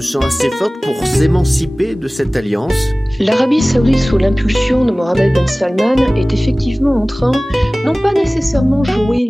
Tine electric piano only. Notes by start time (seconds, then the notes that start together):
Already playing: A#3 B3 D#4 F#4
1.11 A#2 D4 E4
1.16 G4
3.58 A3 C4 E4
3.63 G4
6.05 C#4 E4 D#5
6.10 G4
8.53 A#3 B3 D#5
8.58 F#3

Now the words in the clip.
sent assez forte pour s'émanciper de cette alliance? L'Arabie saoudite, sous l'impulsion de Mohamed Ben Salman, est effectivement en train, non pas nécessairement jouer